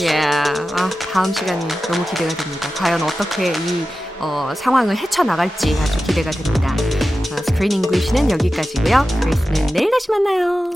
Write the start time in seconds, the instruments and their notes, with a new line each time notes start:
Already playing: ambient pad A4 E5 B5, riser
0.09 detuned saw bass A1, clap, closed hi-hat, shaker
0.22 shaker
0.32 open hi-hat
0.45 kalimba A4, closed hi-hat, shaker
0.55 closed hi-hat, shaker
0.68 detuned saw bass A1, shaker
0.78 clap, open hi-hat
0.91 cross-stick, closed hi-hat, shaker
1.01 clap, closed hi-hat, shaker
1.15 shaker
1.24 open hi-hat
1.37 detuned saw bass A1, clap, closed hi-hat, shaker
1.48 closed hi-hat, shaker
1.61 shaker
1.71 detuned saw bass A1, clap, open hi-hat
1.84 cross-stick, closed hi-hat, shaker
1.94 detuned saw bass A1, clap, closed hi-hat, shaker
2.07 detuned saw bass G1, shaker
2.17 clap, open hi-hat
2.30 closed hi-hat, shaker
2.40 clap, closed hi-hat, shaker
2.53 shaker
2.63 clap, open hi-hat
2.76 detuned saw bass A1, closed hi-hat, shaker
2.86 clap, closed hi-hat, shaker
2.99 shaker
3.09 clap, open hi-hat
3.22 detuned saw bass G1, closed hi-hat, shaker
3.32 detuned saw bass A1, clap, closed hi-hat, shaker
3.45 shaker
3.55 clap, open hi-hat
3.68 closed hi-hat, shaker
5.63 detuned saw bass A1, kick, closed hi-hat, crash, impact, shaker
5.76 detuned saw bass G1, shaker
5.86 open hi-hat, shaker
5.99 closed hi-hat, shaker
6.09 kick, snare, closed hi-hat, shaker
6.22 shaker
6.32 open hi-hat, shaker
6.45 detuned saw bass A1, closed hi-hat, shaker
6.55 kick, closed hi-hat, shaker
6.68 shaker
6.78 kalimba A4, open hi-hat, shaker
6.91 detuned saw bass G1, closed hi-hat, shaker
7.01 detuned saw bass A1, kick, snare, closed hi-hat, shaker
7.14 shaker
7.24 open hi-hat, shaker
7.37 cross-stick, closed hi-hat, shaker
7.47 detuned saw bass A1, kick, closed hi-hat, shaker
7.61 shaker
7.71 open hi-hat, shaker
7.84 kalimba A4, closed hi-hat, shaker
7.93 kick, snare, closed hi-hat, shaker
8.07 detuned saw bass A1, shaker
8.17 open hi-hat, shaker
8.30 closed hi-hat, shaker
8.40 kick, closed hi-hat, shaker
8.52 snare, shaker
8.63 open hi-hat, shaker
8.76 detuned saw bass A1, closed hi-hat, shaker
8.86 kick, snare, closed hi-hat, shaker
8.99 shaker
9.09 detuned saw bass A1, open hi-hat, shaker
9.22 cross-stick, closed hi-hat, shaker
9.32 detuned saw bass A1, kick, closed hi-hat, shaker
9.45 detuned saw bass G1, shaker
9.55 open hi-hat, shaker
9.68 closed hi-hat, shaker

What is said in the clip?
Yeah. 아, 다음 시간이 너무 기대가 됩니다. 과연 어떻게 이 어, 상황을 헤쳐나갈지 아주 기대가 됩니다. 아, Screen English는 여기까지고요. 크리스는 내일 다시 만나요.